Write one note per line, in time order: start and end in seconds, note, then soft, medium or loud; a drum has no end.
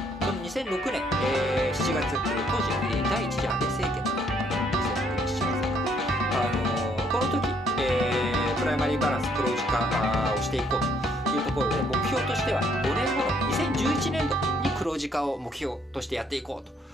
0.20 0.30 F#1 loud
0.20 0.28 C4 medium
0.20 0.29 D4 medium
0.20 0.29 F#4 medium
0.20 0.29 A4 medium
0.20 kick medium
0.20 snare medium
0.20 high conga medium
0.20 low agogo medium
0.67 0.88 F#4 medium
0.67 0.88 D5 loud
0.88 1.31 D4 medium
0.88 1.35 B4 medium
1.11 1.33 G1 medium
1.11 1.25 F#3 medium
1.11 1.25 B3 medium
1.11 1.26 D4 medium
1.11 1.26 F#4 medium
1.11 1.33 G4 medium
1.11 kick medium
1.11 crash medium
1.11 low conga medium
1.23 cross-stick medium
1.23 high conga medium
1.23 low agogo medium
1.33 2.21 G1 medium
1.33 1.49 B3 soft
1.33 1.56 C4 medium
1.33 1.49 D4 soft
1.33 1.48 F#4 soft
1.33 1.56 F#4 medium
1.33 1.55 A4 medium
1.33 closed hi-hat soft
1.56 1.79 D4 medium
1.56 1.78 A4 medium
1.56 1.79 A4 medium
1.56 kick medium
1.56 cross-stick medium
1.56 low agogo medium
1.79 1.95 B3 soft
1.79 2.01 C4 medium
1.79 1.94 F#4 medium
1.79 1.91 G4 medium
1.79 2.03 A4 medium
1.79 muted nylon-string guitar stroke soft
1.79 closed hi-hat soft
1.79 high conga medium
1.79 low conga medium
1.92 2.13 F#4 medium
2.02 2.11 D4 medium
2.02 2.08 B4 medium
2.02 kick medium
2.02 cross-stick medium
2.02 low agogo medium
2.15 2.25 G4 medium
2.24 2.39 B3 soft
2.24 2.39 D4 soft
2.24 2.68 D4 medium
2.24 2.38 F#4 medium
2.24 2.47 F#4 medium
2.24 2.70 B4 loud
2.24 closed hi-hat soft
2.24 high conga medium
2.37 cross-stick medium
2.37 low agogo medium
2.48 2.90 G1 medium
2.48 2.59 G4 medium
2.48 kick medium
2.59 2.81 G4 medium
2.59 high conga medium
2.70 2.85 B3 soft
2.70 2.84 D4 soft
2.70 2.77 E4 medium
2.70 2.84 F#4 medium
2.70 2.75 C5 medium
2.70 cross-stick medium
2.70 closed hi-hat soft
2.70 low conga medium
2.70 low agogo medium
2.82 3.46 G4 medium
2.82 3.30 D5 medium
2.82 high conga medium
2.93 3.14 C2 loud
2.93 3.06 E3 medium
2.93 3.07 C4 medium
2.93 3.07 D4 medium
2.93 3.07 G4 medium
2.93 kick loud
2.93 low conga medium
3.05 3.26 G4 medium
3.05 cross-stick medium
3.05 high conga medium
3.05 low agogo medium
3.15 4.02 C2 medium
3.15 3.30 C4 soft
3.15 3.30 D4 soft
3.15 3.29 G4 soft
3.15 closed hi-hat medium
3.30 3.45 C5 medium
3.38 muted five-string banjo stroke medium
3.38 kick medium
3.38 cross-stick medium
3.38 low agogo medium
3.50 3.60 G4 medium
3.60 3.75 C4 medium
3.60 3.75 D4 medium
3.60 3.74 G4 medium
3.60 3.82 G4 medium
3.60 closed hi-hat medium
3.60 high conga medium
3.60 low conga medium
3.83 4.04 F#4 medium
3.83 kick medium
3.83 cross-stick medium
3.83 low agogo medium
4.05 4.20 C4 soft
4.05 4.20 D4 medium
4.05 4.19 G4 medium
4.05 4.17 G4 medium
4.05 closed hi-hat medium
4.05 high conga medium
4.17 4.39 A4 medium
4.17 cross-stick medium
4.17 low agogo medium
4.28 4.70 G#1 medium
4.28 4.50 G4 medium
4.28 4.52 D5 loud
4.28 kick medium
4.40 muted five-string banjo stroke medium
4.40 high conga medium
4.50 4.65 C4 soft
4.50 4.93 D4 medium
4.50 4.65 D4 soft
4.50 4.64 G4 medium
4.50 4.98 B4 medium
4.50 cross-stick medium
4.50 closed hi-hat medium
4.50 low conga medium
4.50 low agogo medium
4.62 high conga medium
4.73 4.94 G1 loud
4.73 4.87 F#3 medium
4.73 4.87 B3 medium
4.73 4.87 D4 medium
4.73 4.87 F#4 medium
4.73 4.95 G4 medium
4.73 kick loud
4.73 low conga medium
4.85 cross-stick medium
4.85 high conga medium
4.85 low agogo medium
4.95 5.82 G1 medium
4.95 5.11 B3 soft
4.95 5.37 C4 medium
4.95 5.10 D4 soft
4.95 5.17 F#4 medium
4.95 5.38 A4 medium
4.95 muted nylon-string guitar stroke medium
4.95 closed hi-hat medium
5.18 5.40 A4 medium
5.18 kick medium
5.18 cross-stick medium
5.18 low agogo medium
5.40 5.55 B3 medium
5.40 5.83 C4 medium
5.40 5.55 D4 soft
5.40 5.54 F#4 medium
5.40 5.52 G4 medium
5.40 5.84 A4 medium
5.40 closed hi-hat soft
5.40 high conga medium
5.40 low conga medium
5.53 5.74 F#4 medium
5.63 kick loud
5.63 cross-stick medium
5.63 low agogo medium
5.75 5.85 G4 medium
5.84 5.99 B3 soft
5.84 5.99 D4 soft
5.84 6.07 D4 medium
5.84 5.99 F#4 medium
5.84 6.07 F#4 medium
5.84 6.07 B4 medium
5.84 closed hi-hat soft
5.98 cross-stick medium
5.98 low agogo medium
6.08 6.51 G1 medium
6.08 6.30 F#4 medium
6.08 6.19 G4 medium
6.08 6.32 C5 medium
6.08 kick medium
6.20 6.41 G4 medium
6.20 high conga medium
6.29 6.45 B3 soft
6.29 6.44 D4 medium
6.29 6.44 F#4 medium
6.29 7.62 F#4 medium
6.29 7.62 D5 medium
6.29 cross-stick medium
6.29 closed hi-hat soft
6.29 low conga medium
6.29 low agogo medium
6.43 6.64 B4 medium
6.43 high conga medium
6.53 6.74 F#1 loud
6.53 6.67 F#3 medium
6.53 6.67 A3 medium
6.53 6.67 C4 medium
6.53 6.67 F#4 medium
6.53 kick medium
6.53 low conga medium
6.65 6.86 G4 medium
6.65 cross-stick medium
6.65 high conga medium
6.65 low agogo medium
6.76 7.62 F#1 medium
6.76 6.91 A3 soft
6.76 6.90 C4 soft
6.76 6.90 F#4 medium
6.76 closed hi-hat medium
6.76 low conga medium
6.98 7.09 A4 medium
6.98 kick medium
6.98 cross-stick medium
6.98 low agogo medium
7.10 7.20 G4 medium
7.21 7.36 A3 medium
7.21 7.36 C4 medium
7.21 7.35 F#4 medium
7.21 7.42 G4 medium
7.21 closed hi-hat soft
7.21 high conga medium
7.21 low conga medium
7.43 7.65 F#4 medium
7.43 kick medium
7.43 cross-stick medium
7.43 low agogo medium
7.66 7.81 A3 soft
7.66 7.81 C4 medium
7.66 7.80 F#4 medium
7.66 7.77 G4 medium
7.66 closed hi-hat medium
7.66 high conga medium
7.78 7.99 A4 medium
7.78 kick medium
7.78 cross-stick medium
7.78 low agogo medium
7.89 8.31 F#1 medium
7.89 8.10 F#4 medium
7.89 8.11 D5 loud
7.89 kick medium
8.00 8.21 F#4 medium
8.00 high conga medium
8.11 8.26 A3 soft
8.11 8.26 C4 medium
8.11 8.53 D4 medium
8.11 8.25 F#4 medium
8.11 8.53 B4 loud
8.11 cross-stick medium
8.11 closed hi-hat medium
8.11 low conga medium
8.11 low agogo medium
8.23 high conga medium
8.34 8.55 G1 medium
8.34 8.48 F#3 medium
8.34 8.48 B3 medium
8.34 8.48 D4 medium
8.34 8.48 F#4 medium
8.34 8.55 G4 medium
8.34 kick loud
8.34 low conga medium
8.46 cross-stick medium
8.46 low agogo medium
8.56 9.42 G1 medium
8.56 8.71 B3 soft
8.56 8.99 C4 medium
8.56 8.71 D4 soft
8.56 8.77 F#4 medium
8.56 8.70 F#4 medium
8.56 8.99 A4 medium
8.56 closed hi-hat medium
8.79 9.00 A4 medium
8.79 kick medium
8.79 cross-stick medium
8.79 low agogo medium
9.01 9.23 C4 medium
9.01 9.16 D4 medium
9.01 9.15 F#4 medium
9.01 9.12 G4 medium
9.01 9.23 A4 medium
9.01 muted nylon-string guitar stroke medium
9.01 closed hi-hat soft
9.01 high conga medium
9.01 low conga medium
9.23 9.45 D4 medium
9.23 9.45 B4 medium
9.23 kick medium
9.23 cross-stick medium
9.23 low agogo medium
9.35 9.46 G4 medium
9.46 9.61 B3 soft
9.46 9.60 D4 medium
9.46 9.89 D4 medium
9.46 9.68 F#4 medium
9.46 9.89 B4 medium
9.46 closed hi-hat soft
9.46 high conga medium
9.58 cross-stick medium
9.58 low agogo medium
9.69 10.11 B1 loud
9.69 9.80 G4 medium
9.69 kick medium
9.80 10.02 G4 medium
9.80 high conga medium
9.90 10.05 B3 soft
9.90 10.05 D4 soft
9.90 9.97 E4 medium
9.90 10.04 F#4 medium
9.90 9.97 C5 medium
9.90 cross-stick medium
9.90 closed hi-hat medium
9.90 low conga medium
9.90 low agogo medium
10.03 10.67 G4 medium
10.03 10.25 A4 medium
10.03 10.71 D5 medium
10.03 high conga medium
10.13 10.35 C2 medium
10.13 10.27 E3 medium
10.13 10.27 C4 medium
10.13 10.28 D4 medium
10.13 10.28 G4 medium
10.13 kick loud
10.13 low conga medium
10.25 10.47 G4 medium
10.25 cross-stick medium
10.25 low agogo medium
10.35 11.22 C2 medium
10.35 10.51 C4 soft
10.35 10.50 D4 soft
10.35 10.50 G4 medium
10.35 closed hi-hat soft
10.59 muted five-string banjo stroke medium
10.59 kick medium
10.59 cross-stick medium
10.59 low agogo medium
10.71 10.80 G4 medium
10.81 10.96 C4 medium
10.81 10.95 D4 medium
10.81 11.03 G4 medium
10.81 closed hi-hat soft
10.81 high conga medium
10.81 low conga medium
11.04 11.25 F#4 medium
11.04 kick medium
11.04 cross-stick medium
11.04 low agogo medium
11.25 11.41 C4 soft
11.25 11.40 D4 soft
11.25 11.40 G4 medium
11.25 11.37 G4 medium
11.25 closed hi-hat soft
11.25 high conga medium
11.37 11.59 A4 medium
11.37 cross-stick medium
11.37 low agogo medium
11.49 11.91 C2 loud
11.49 kick medium
11.60 11.82 G4 medium
11.60 high conga medium
11.71 11.86 C4 medium
11.71 11.86 D4 medium
11.71 11.85 G4 medium
11.71 cross-stick medium
11.71 closed hi-hat medium
11.71 low conga medium
11.71 low agogo medium
11.82 high conga medium
11.93 12.15 G1 loud
11.93 12.08 F#3 medium
11.93 12.08 B3 loud
11.93 12.08 D4 medium
11.93 12.08 F#4 medium
11.93 12.15 G4 medium
11.93 kick loud
11.93 low conga medium
12.05 cross-stick medium
12.05 high conga medium
12.05 low agogo medium
12.16 13.03 G1 medium
12.16 12.31 D4 soft
12.16 12.38 F#4 medium
12.16 12.31 F#4 medium
12.16 12.59 G4 medium
12.16 12.61 E5 loud
12.16 closed hi-hat medium
12.39 12.61 A4 medium
12.39 kick medium
12.39 cross-stick medium
12.39 low agogo medium
12.61 12.76 B3 soft
12.61 12.76 D4 medium
12.61 12.75 F#4 medium
12.61 12.83 G4 medium
12.61 12.73 G4 medium
12.61 12.84 E5 medium
12.61 closed hi-hat soft
12.61 high conga medium
12.61 low conga medium
12.73 12.95 F#4 medium
12.84 13.05 F#4 medium
12.84 13.05 D5 loud
12.84 kick medium
12.84 cross-stick medium
12.84 low agogo medium
12.96 13.06 G4 medium
13.06 13.22 B3 soft
13.06 13.21 D4 soft
13.06 13.28 E4 medium
13.06 13.28 F#4 medium
13.06 13.21 F#4 soft
13.06 13.30 C5 loud
13.06 closed hi-hat soft
13.19 cross-stick medium
13.19 low agogo medium
13.29 13.72 G1 medium
13.29 13.51 D4 medium
13.29 13.40 G4 medium
13.29 13.51 B4 medium
13.29 kick medium
13.41 13.63 G4 medium
13.41 high conga medium
13.50 13.66 B3 soft
13.50 13.94 C4 medium
13.50 13.66 D4 soft
13.50 13.65 F#4 medium
13.50 13.94 A4 medium
13.50 cross-stick medium
13.50 closed hi-hat soft
13.50 low conga medium
13.50 low agogo medium
13.63 13.85 A4 medium
13.74 13.96 F#1 loud
13.74 13.88 F#3 medium
13.74 13.89 A3 medium
13.74 13.89 C4 medium
13.74 13.89 F#4 medium
13.74 kick medium
13.74 low conga medium
13.85 14.07 G4 medium
13.85 cross-stick medium
13.85 high conga medium
13.85 low agogo medium
13.97 14.84 F#1 medium
13.97 14.12 A3 soft
13.97 14.12 C4 soft
13.97 14.11 F#4 medium
13.97 closed hi-hat soft
13.97 low conga medium
14.19 14.31 A4 medium
14.19 kick medium
14.19 cross-stick medium
14.19 low agogo medium
14.31 14.41 G4 medium
14.42 14.57 A3 medium
14.42 14.57 C4 medium
14.42 14.56 F#4 medium
14.42 14.64 G4 medium
14.42 closed hi-hat soft
14.42 low conga medium
14.65 14.84 F#4 medium
14.65 kick medium
14.65 snare medium
14.65 low agogo medium